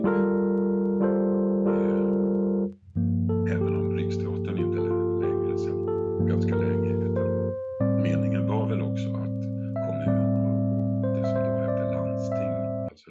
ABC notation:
X:1
M:4/4
L:1/16
Q:"Swing 16ths" 1/4=93
K:Gdor
V:1 name="Tine electric piano"
[G,FAB]4- [G,FAB] z [G,FAc]4 [G,FAB]4- [G,FAB] z | z4 A2 G6 F A F2 | G4 A4 B4 c4 | d2 z8 z2 e2 d2- |
d4 c e c2 d4 e4 |]
V:2 name="Tine electric piano" clef=bass
z16 | z2 [G,,F,B,]12- [G,,F,B,]2- | [G,,F,B,]2 z4 [G,,F,B,]8 z2 | [A,,G,C]12- [A,,G,C]2 [A,,G,C]2- |
[A,,G,C]12- [A,,G,C]2 z2 |]